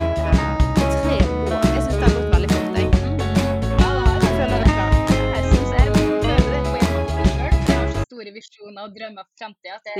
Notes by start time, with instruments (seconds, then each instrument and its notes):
Already playing: fingered electric bass E2, grand piano C#3 C#4 E4 G#4 D#5, tenor saxophone E4
0.16 fingered electric bass D#2, grand piano C#4 E4 G#4 D#5, closed hi-hat, tambourine
0.24 clean electric guitar C#4 E4 G#4 D#5
0.32 fingered electric bass C#2, grand piano C#4 E4 G#4 D#5, kick, snare, closed hi-hat, tambourine
0.38 tenor saxophone D#4
0.60 fingered electric bass C2, grand piano C#4 E4 G#4 D#5, kick, closed hi-hat, tambourine
0.76 fingered electric bass C#2, clean electric guitar C#4 E4 G#4 D#5, grand piano C#4 E4 G#4 D#5, snare, clap, closed hi-hat, tambourine
0.81 tenor saxophone C#4
1.03 fingered electric bass D2, clean electric guitar C#4 E4 G#4 D#5, grand piano C#4 E4 G#4 D#5, closed hi-hat, tambourine
1.20 fingered electric bass D#2, grand piano D#3 A3 D#4 F#4 D#5, tenor saxophone B3, kick, snare, closed hi-hat
1.46 grand piano A3 D#4 F#4 D#5, closed hi-hat, tambourine
1.51 tenor saxophone A3
1.62 fingered electric bass C2, grand piano A3 D#4 F#4, clean electric guitar D#4 F#4 A4 D#5, snare, clap, closed hi-hat, tambourine
1.89 fingered electric bass C#2, tenor saxophone G#3, grand piano A3 D#4 F#4 D#5, closed hi-hat, tambourine
1.98 clean electric guitar D#4 F#4 A4 D#5
2.06 fingered electric bass D#2, grand piano A3 D#4 F#4 D#5, kick, snare, closed hi-hat, tambourine
2.33 fingered electric bass D#2, grand piano A3 D#4 F#4 D#5, kick, closed hi-hat, tambourine
2.49 grand piano A3 D#4 F#4 D#5, clean electric guitar D#4 F#4 A4 D#5, snare, clap, closed hi-hat, tambourine
2.53 tenor saxophone F#3
2.75 fingered electric bass F#2, grand piano A3 D#4 F#4 D#5, clean electric guitar D#4 F#4 A4 D#5, closed hi-hat, tambourine
2.85 fingered electric bass F1
2.92 fingered electric bass F#1, grand piano A3 C#4 F#4 C#5, kick, snare, closed hi-hat, tambourine
3.19 grand piano A3 C#4 F#4 C#5, closed hi-hat, tambourine
3.35 grand piano A3 C#4 F#4 C#5, clean electric guitar C#4 F#4 A4 C#5, snare, clap, closed hi-hat, tambourine
3.62 fingered electric bass A1, grand piano A3 C#4 F#4 C#5, closed hi-hat, tambourine
3.70 clean electric guitar C#4 F#4 A4 C#5
3.78 fingered electric bass G#1, grand piano A3 C#4 F#4 C#5, tenor saxophone F#4, kick, snare, closed hi-hat, tambourine
4.05 fingered electric bass F#1, grand piano A3 C#4 F#4 E5, kick, closed hi-hat
4.21 fingered electric bass E1, grand piano A3 C#4 F#4 C#5, clean electric guitar C#4 F#4 A4 C#5, tenor saxophone E4, snare, clap, closed hi-hat, tambourine
4.48 fingered electric bass G1, grand piano A3 C#4 F#4 C#5, clean electric guitar C#4 F#4 A4 C#5, closed hi-hat, tambourine
4.64 fingered electric bass G#1, grand piano G#2 C4 D#4 G#4 D#5, kick, snare, closed hi-hat, tambourine
4.68 tenor saxophone D#4
4.91 grand piano C4 D#4 G#4 D#5, kick, closed hi-hat, tambourine
5.08 fingered electric bass G#1, grand piano C4 G#4, tenor saxophone C4, clean electric guitar D#4 G#4 C5 D#5, snare, clap, closed hi-hat, tambourine
5.35 fingered electric bass E1, grand piano C4 D#4 G#4 D#5, closed hi-hat, tambourine
5.43 clean electric guitar D#4 G#4 C5 D#5
5.51 fingered electric bass F#1, grand piano C4 D#4 G#4 D#5, kick, snare, closed hi-hat, tambourine
5.56 tenor saxophone B3
5.78 fingered electric bass G#1, grand piano C4 D#4 G#4 D#5, kick, closed hi-hat, tambourine
5.82 tenor saxophone G#3
5.94 grand piano C4 D#4 G#4 D#5, clean electric guitar D#4 G#4 C5 D#5, snare, clap, closed hi-hat, tambourine
6.21 fingered electric bass G#1, tenor saxophone B3, grand piano C4 D#4 G#4 D#5, clean electric guitar D#4 G#4 C5 D#5, closed hi-hat, tambourine
6.31 fingered electric bass C2
6.38 fingered electric bass C#2, grand piano C#3 C#4 E4 G#4 E5, string section G#4 G#5, kick, snare, closed hi-hat
6.64 grand piano C#4 E4 G#4 E5, closed hi-hat, tambourine
6.80 fingered electric bass E2, grand piano C#4 E4 G#4 E5, tenor saxophone C#4, clean electric guitar E4 G#4 C#5 E5, snare, clap, closed hi-hat, tambourine
7.08 fingered electric bass D#2, grand piano C#4 E4 G#4 E5, closed hi-hat, tambourine
7.17 clean electric guitar E4 G#4 C#5 E5
7.24 fingered electric bass C#2, grand piano C#4 E4 G#4 E5, kick, snare, closed hi-hat, tambourine
7.51 fingered electric bass C2, grand piano C#4 E4 G#4 E5, kick, closed hi-hat, tambourine
7.60 snare
7.67 fingered electric bass C#2, grand piano C#4 E4 G#4 E5, clean electric guitar E4 G#4 C#5 E5, snare, clap, closed hi-hat, tambourine
7.94 fingered electric bass G1, grand piano C#4 E4 G#4 E5, clean electric guitar E4 G#4 C#5 E5, closed hi-hat, tambourine